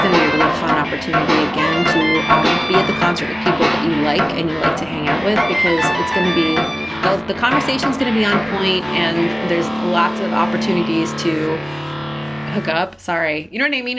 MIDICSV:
0, 0, Header, 1, 6, 480
1, 0, Start_track
1, 0, Tempo, 583090
1, 1523, Time_signature, 4, 2, 24, 8
1, 3925, Tempo, 604230
1, 5845, Tempo, 655738
1, 7285, Tempo, 688073
1, 10278, End_track
2, 0, Start_track
2, 0, Title_t, "Lead electric guitar"
2, 0, Program_c, 0, 29
2, 0, Note_on_c, 0, 74, 85
2, 94, Note_off_c, 0, 74, 0
2, 125, Note_on_c, 0, 72, 92
2, 338, Note_off_c, 0, 72, 0
2, 1299, Note_on_c, 0, 74, 102
2, 1419, Note_off_c, 0, 74, 0
2, 1419, Note_on_c, 0, 77, 80
2, 1528, Note_off_c, 0, 77, 0
2, 1548, Note_on_c, 0, 81, 89
2, 1652, Note_off_c, 0, 81, 0
2, 1654, Note_on_c, 0, 84, 80
2, 1765, Note_off_c, 0, 84, 0
2, 1777, Note_on_c, 0, 86, 82
2, 1992, Note_off_c, 0, 86, 0
2, 2002, Note_on_c, 0, 86, 116
2, 3409, Note_off_c, 0, 86, 0
2, 4410, Note_on_c, 0, 86, 93
2, 4516, Note_off_c, 0, 86, 0
2, 4534, Note_on_c, 0, 84, 83
2, 4638, Note_off_c, 0, 84, 0
2, 4643, Note_on_c, 0, 83, 77
2, 4731, Note_off_c, 0, 83, 0
2, 4734, Note_on_c, 0, 81, 78
2, 4861, Note_off_c, 0, 81, 0
2, 4861, Note_on_c, 0, 83, 77
2, 4981, Note_off_c, 0, 83, 0
2, 5002, Note_on_c, 0, 81, 82
2, 5100, Note_off_c, 0, 81, 0
2, 5103, Note_on_c, 0, 86, 99
2, 6517, Note_off_c, 0, 86, 0
2, 10278, End_track
3, 0, Start_track
3, 0, Title_t, "Distorted electric guitar"
3, 0, Program_c, 1, 30
3, 335, Note_on_c, 1, 48, 81
3, 341, Note_on_c, 1, 55, 83
3, 346, Note_on_c, 1, 60, 82
3, 486, Note_off_c, 1, 48, 0
3, 488, Note_off_c, 1, 55, 0
3, 491, Note_off_c, 1, 60, 0
3, 694, Note_on_c, 1, 60, 78
3, 698, Note_on_c, 1, 55, 74
3, 702, Note_on_c, 1, 48, 63
3, 802, Note_off_c, 1, 48, 0
3, 809, Note_off_c, 1, 60, 0
3, 811, Note_off_c, 1, 55, 0
3, 812, Note_on_c, 1, 48, 67
3, 819, Note_on_c, 1, 55, 69
3, 828, Note_on_c, 1, 60, 82
3, 924, Note_off_c, 1, 60, 0
3, 928, Note_off_c, 1, 48, 0
3, 932, Note_off_c, 1, 55, 0
3, 934, Note_on_c, 1, 60, 93
3, 942, Note_on_c, 1, 55, 82
3, 943, Note_on_c, 1, 48, 75
3, 1035, Note_off_c, 1, 48, 0
3, 1038, Note_off_c, 1, 55, 0
3, 1041, Note_off_c, 1, 60, 0
3, 1045, Note_on_c, 1, 48, 65
3, 1047, Note_on_c, 1, 55, 64
3, 1050, Note_on_c, 1, 60, 70
3, 1200, Note_off_c, 1, 48, 0
3, 1201, Note_off_c, 1, 55, 0
3, 1203, Note_off_c, 1, 60, 0
3, 1290, Note_on_c, 1, 48, 75
3, 1296, Note_on_c, 1, 55, 86
3, 1298, Note_on_c, 1, 60, 81
3, 1443, Note_off_c, 1, 48, 0
3, 1446, Note_off_c, 1, 55, 0
3, 1446, Note_off_c, 1, 60, 0
3, 1761, Note_on_c, 1, 38, 82
3, 1765, Note_on_c, 1, 45, 74
3, 1771, Note_on_c, 1, 50, 78
3, 1918, Note_off_c, 1, 38, 0
3, 1920, Note_off_c, 1, 45, 0
3, 1923, Note_off_c, 1, 50, 0
3, 2249, Note_on_c, 1, 38, 72
3, 2259, Note_on_c, 1, 45, 74
3, 2266, Note_on_c, 1, 50, 84
3, 2402, Note_off_c, 1, 38, 0
3, 2407, Note_off_c, 1, 45, 0
3, 2410, Note_off_c, 1, 50, 0
3, 2613, Note_on_c, 1, 50, 85
3, 2620, Note_on_c, 1, 45, 68
3, 2623, Note_on_c, 1, 38, 58
3, 2722, Note_off_c, 1, 38, 0
3, 2728, Note_off_c, 1, 50, 0
3, 2731, Note_off_c, 1, 45, 0
3, 2732, Note_on_c, 1, 38, 67
3, 2740, Note_on_c, 1, 45, 66
3, 2745, Note_on_c, 1, 50, 70
3, 2842, Note_off_c, 1, 50, 0
3, 2847, Note_off_c, 1, 38, 0
3, 2851, Note_off_c, 1, 45, 0
3, 2851, Note_on_c, 1, 50, 93
3, 2860, Note_on_c, 1, 45, 89
3, 2861, Note_on_c, 1, 38, 80
3, 2960, Note_off_c, 1, 38, 0
3, 2964, Note_off_c, 1, 45, 0
3, 2967, Note_off_c, 1, 50, 0
3, 2970, Note_on_c, 1, 38, 70
3, 2974, Note_on_c, 1, 45, 77
3, 2981, Note_on_c, 1, 50, 74
3, 3122, Note_off_c, 1, 38, 0
3, 3124, Note_off_c, 1, 45, 0
3, 3128, Note_off_c, 1, 50, 0
3, 3205, Note_on_c, 1, 38, 72
3, 3212, Note_on_c, 1, 45, 76
3, 3217, Note_on_c, 1, 50, 77
3, 3360, Note_off_c, 1, 38, 0
3, 3364, Note_off_c, 1, 45, 0
3, 3366, Note_off_c, 1, 50, 0
3, 3692, Note_on_c, 1, 48, 74
3, 3696, Note_on_c, 1, 55, 84
3, 3699, Note_on_c, 1, 60, 87
3, 3844, Note_off_c, 1, 48, 0
3, 3846, Note_off_c, 1, 55, 0
3, 3847, Note_off_c, 1, 60, 0
3, 4164, Note_on_c, 1, 48, 75
3, 4168, Note_on_c, 1, 55, 70
3, 4171, Note_on_c, 1, 60, 76
3, 4313, Note_off_c, 1, 48, 0
3, 4315, Note_off_c, 1, 55, 0
3, 4317, Note_off_c, 1, 60, 0
3, 4508, Note_on_c, 1, 60, 71
3, 4517, Note_on_c, 1, 55, 68
3, 4524, Note_on_c, 1, 48, 62
3, 4626, Note_off_c, 1, 48, 0
3, 4628, Note_off_c, 1, 60, 0
3, 4630, Note_off_c, 1, 55, 0
3, 4636, Note_on_c, 1, 48, 67
3, 4640, Note_on_c, 1, 55, 75
3, 4644, Note_on_c, 1, 60, 76
3, 4736, Note_off_c, 1, 60, 0
3, 4742, Note_off_c, 1, 55, 0
3, 4744, Note_off_c, 1, 48, 0
3, 4746, Note_on_c, 1, 60, 90
3, 4751, Note_on_c, 1, 55, 82
3, 4754, Note_on_c, 1, 48, 77
3, 4856, Note_off_c, 1, 48, 0
3, 4860, Note_off_c, 1, 55, 0
3, 4866, Note_off_c, 1, 60, 0
3, 4866, Note_on_c, 1, 48, 72
3, 4870, Note_on_c, 1, 55, 65
3, 4876, Note_on_c, 1, 60, 74
3, 5023, Note_off_c, 1, 48, 0
3, 5025, Note_off_c, 1, 55, 0
3, 5028, Note_off_c, 1, 60, 0
3, 5107, Note_on_c, 1, 48, 71
3, 5114, Note_on_c, 1, 55, 80
3, 5116, Note_on_c, 1, 60, 78
3, 5265, Note_off_c, 1, 48, 0
3, 5268, Note_off_c, 1, 55, 0
3, 5269, Note_off_c, 1, 60, 0
3, 5602, Note_on_c, 1, 38, 79
3, 5610, Note_on_c, 1, 45, 88
3, 5612, Note_on_c, 1, 50, 81
3, 5760, Note_off_c, 1, 38, 0
3, 5764, Note_off_c, 1, 45, 0
3, 5765, Note_off_c, 1, 50, 0
3, 6077, Note_on_c, 1, 38, 71
3, 6083, Note_on_c, 1, 45, 79
3, 6084, Note_on_c, 1, 50, 76
3, 6229, Note_off_c, 1, 38, 0
3, 6231, Note_off_c, 1, 45, 0
3, 6232, Note_off_c, 1, 50, 0
3, 6434, Note_on_c, 1, 50, 66
3, 6440, Note_on_c, 1, 38, 62
3, 6440, Note_on_c, 1, 45, 68
3, 6551, Note_off_c, 1, 50, 0
3, 6554, Note_off_c, 1, 38, 0
3, 6554, Note_off_c, 1, 45, 0
3, 6563, Note_on_c, 1, 38, 60
3, 6570, Note_on_c, 1, 50, 64
3, 6571, Note_on_c, 1, 45, 67
3, 6670, Note_off_c, 1, 50, 0
3, 6673, Note_off_c, 1, 45, 0
3, 6676, Note_off_c, 1, 38, 0
3, 6678, Note_on_c, 1, 50, 92
3, 6682, Note_on_c, 1, 45, 81
3, 6692, Note_on_c, 1, 38, 64
3, 6795, Note_off_c, 1, 38, 0
3, 6795, Note_off_c, 1, 50, 0
3, 6797, Note_off_c, 1, 45, 0
3, 6804, Note_on_c, 1, 38, 60
3, 6806, Note_on_c, 1, 45, 62
3, 6813, Note_on_c, 1, 50, 69
3, 6956, Note_off_c, 1, 38, 0
3, 6957, Note_off_c, 1, 45, 0
3, 6960, Note_off_c, 1, 50, 0
3, 7039, Note_on_c, 1, 38, 67
3, 7044, Note_on_c, 1, 45, 70
3, 7044, Note_on_c, 1, 50, 76
3, 7199, Note_off_c, 1, 38, 0
3, 7201, Note_off_c, 1, 45, 0
3, 7201, Note_off_c, 1, 50, 0
3, 7276, Note_on_c, 1, 38, 77
3, 7295, Note_on_c, 1, 45, 86
3, 7303, Note_on_c, 1, 50, 83
3, 9718, Note_off_c, 1, 38, 0
3, 9736, Note_off_c, 1, 45, 0
3, 9745, Note_off_c, 1, 50, 0
3, 10278, End_track
4, 0, Start_track
4, 0, Title_t, "Fingered electric bass"
4, 0, Program_c, 2, 33
4, 0, Note_on_c, 2, 31, 80
4, 652, Note_off_c, 2, 31, 0
4, 1039, Note_on_c, 2, 33, 82
4, 1444, Note_off_c, 2, 33, 0
4, 1526, Note_on_c, 2, 38, 86
4, 1727, Note_off_c, 2, 38, 0
4, 1769, Note_on_c, 2, 33, 83
4, 2574, Note_off_c, 2, 33, 0
4, 2974, Note_on_c, 2, 33, 81
4, 3373, Note_off_c, 2, 33, 0
4, 3446, Note_on_c, 2, 36, 93
4, 3647, Note_off_c, 2, 36, 0
4, 3684, Note_on_c, 2, 31, 77
4, 4481, Note_off_c, 2, 31, 0
4, 4867, Note_on_c, 2, 33, 75
4, 5274, Note_off_c, 2, 33, 0
4, 5350, Note_on_c, 2, 38, 91
4, 5557, Note_off_c, 2, 38, 0
4, 5591, Note_on_c, 2, 33, 81
4, 6398, Note_off_c, 2, 33, 0
4, 6791, Note_on_c, 2, 42, 76
4, 7012, Note_off_c, 2, 42, 0
4, 7030, Note_on_c, 2, 38, 74
4, 7257, Note_off_c, 2, 38, 0
4, 7287, Note_on_c, 2, 26, 79
4, 9648, Note_off_c, 2, 26, 0
4, 10278, End_track
5, 0, Start_track
5, 0, Title_t, "Muted distorted electric guitar strokes"
5, 230, Note_on_c, 9, 29, 45
5, 312, Note_off_c, 9, 29, 0
5, 2129, Note_on_c, 9, 29, 48
5, 2211, Note_off_c, 9, 29, 0
5, 4044, Note_on_c, 9, 29, 49
5, 4124, Note_off_c, 9, 29, 0
5, 5964, Note_on_c, 9, 29, 46
5, 6037, Note_off_c, 9, 29, 0
5, 10278, End_track
6, 0, Start_track
6, 0, Title_t, "Drums"
6, 98, Note_on_c, 9, 38, 72
6, 181, Note_off_c, 9, 38, 0
6, 330, Note_on_c, 9, 43, 79
6, 412, Note_off_c, 9, 43, 0
6, 567, Note_on_c, 9, 43, 81
6, 568, Note_on_c, 9, 36, 94
6, 650, Note_off_c, 9, 36, 0
6, 650, Note_off_c, 9, 43, 0
6, 930, Note_on_c, 9, 43, 80
6, 1012, Note_off_c, 9, 43, 0
6, 1052, Note_on_c, 9, 38, 68
6, 1134, Note_off_c, 9, 38, 0
6, 1528, Note_on_c, 9, 36, 89
6, 1528, Note_on_c, 9, 43, 74
6, 1610, Note_off_c, 9, 36, 0
6, 1610, Note_off_c, 9, 43, 0
6, 1889, Note_on_c, 9, 43, 76
6, 1971, Note_off_c, 9, 43, 0
6, 2007, Note_on_c, 9, 38, 72
6, 2089, Note_off_c, 9, 38, 0
6, 2251, Note_on_c, 9, 43, 78
6, 2333, Note_off_c, 9, 43, 0
6, 2479, Note_on_c, 9, 43, 77
6, 2485, Note_on_c, 9, 36, 93
6, 2561, Note_off_c, 9, 43, 0
6, 2567, Note_off_c, 9, 36, 0
6, 2845, Note_on_c, 9, 43, 80
6, 2928, Note_off_c, 9, 43, 0
6, 2970, Note_on_c, 9, 38, 69
6, 3053, Note_off_c, 9, 38, 0
6, 3445, Note_on_c, 9, 43, 73
6, 3446, Note_on_c, 9, 36, 99
6, 3528, Note_off_c, 9, 43, 0
6, 3529, Note_off_c, 9, 36, 0
6, 3814, Note_on_c, 9, 43, 69
6, 3896, Note_off_c, 9, 43, 0
6, 4163, Note_on_c, 9, 43, 76
6, 4242, Note_off_c, 9, 43, 0
6, 4396, Note_on_c, 9, 36, 103
6, 4403, Note_on_c, 9, 43, 82
6, 4476, Note_off_c, 9, 36, 0
6, 4482, Note_off_c, 9, 43, 0
6, 4761, Note_on_c, 9, 43, 78
6, 4840, Note_off_c, 9, 43, 0
6, 5353, Note_on_c, 9, 36, 97
6, 5358, Note_on_c, 9, 43, 67
6, 5432, Note_off_c, 9, 36, 0
6, 5437, Note_off_c, 9, 43, 0
6, 5722, Note_on_c, 9, 43, 83
6, 5801, Note_off_c, 9, 43, 0
6, 6083, Note_on_c, 9, 43, 81
6, 6156, Note_off_c, 9, 43, 0
6, 6314, Note_on_c, 9, 36, 98
6, 6316, Note_on_c, 9, 43, 81
6, 6387, Note_off_c, 9, 36, 0
6, 6389, Note_off_c, 9, 43, 0
6, 6674, Note_on_c, 9, 43, 81
6, 6747, Note_off_c, 9, 43, 0
6, 10278, End_track
0, 0, End_of_file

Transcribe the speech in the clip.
going to be a really fun opportunity again to um, be at the concert with people that you like and you like to hang out with because it's going to be the the is going to be on point and there's lots of opportunities to hook up. Sorry, you know what I mean?